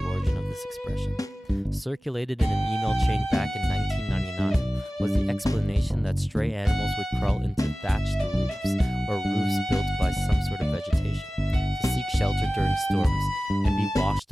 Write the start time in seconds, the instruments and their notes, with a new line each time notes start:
Already playing: fingered electric bass F#1, violin C#5
0.25 fingered electric bass G1, violin B4, kick, closed hi-hat
0.57 closed hi-hat
0.88 fingered electric bass G1, closed hi-hat
1.19 snare, closed hi-hat
1.49 fingered electric bass G2, kick, closed hi-hat
1.65 fingered electric bass G1
2.40 fingered electric bass G1, violin G5, kick, crash, shaker
2.72 closed hi-hat, shaker
2.87 fingered electric bass B1
3.02 kick, closed hi-hat
3.32 fingered electric bass D2, violin F#5, snare, closed hi-hat
3.63 fingered electric bass G1, kick, closed hi-hat, shaker
3.90 violin E5, closed hi-hat
4.08 fingered electric bass B1
4.24 closed hi-hat
4.39 fingered electric bass G2
4.53 fingered electric bass B1, violin D5, kick, closed hi-hat, shaker
4.85 closed hi-hat, shaker
5.00 fingered electric bass G2
5.15 kick, closed hi-hat
5.45 fingered electric bass G1, snare, closed hi-hat
5.76 fingered electric bass F#1, kick, closed hi-hat
5.90 fingered electric bass F#1
6.06 closed hi-hat
6.35 fingered electric bass D2, closed hi-hat
6.66 fingered electric bass G1, violin F#5, kick, closed hi-hat, shaker
6.98 closed hi-hat, shaker
7.12 fingered electric bass B1
7.28 kick, closed hi-hat
7.58 fingered electric bass D2, violin E5, snare, closed hi-hat
7.89 fingered electric bass G1, kick, closed hi-hat, shaker
8.20 violin D5, closed hi-hat
8.33 fingered electric bass B1
8.49 violin E5, snare, closed hi-hat
8.64 fingered electric bass G2
8.79 fingered electric bass B1, violin F#5, kick, closed hi-hat, shaker
9.11 closed hi-hat
9.25 fingered electric bass G2
9.42 closed hi-hat
9.70 fingered electric bass G1, snare, closed hi-hat
10.02 fingered electric bass F#1, kick, closed hi-hat, shaker
10.16 fingered electric bass F#1
10.32 kick, closed hi-hat, shaker
10.61 fingered electric bass D2, violin D5, closed hi-hat
10.92 fingered electric bass G1, violin E5, kick, closed hi-hat, shaker
11.23 closed hi-hat, shaker
11.38 fingered electric bass G1
11.53 violin F#5, kick, closed hi-hat
11.83 fingered electric bass B1, snare, closed hi-hat
12.14 fingered electric bass G1, kick, closed hi-hat, shaker
12.44 violin G5, closed hi-hat
12.59 fingered electric bass G1
12.74 closed hi-hat
12.90 fingered electric bass G2
13.04 fingered electric bass G1, violin B5, kick, closed hi-hat, shaker
13.35 closed hi-hat, shaker
13.50 fingered electric bass G2
13.65 violin A5, kick, closed hi-hat
13.95 fingered electric bass G1, violin B5, snare, closed hi-hat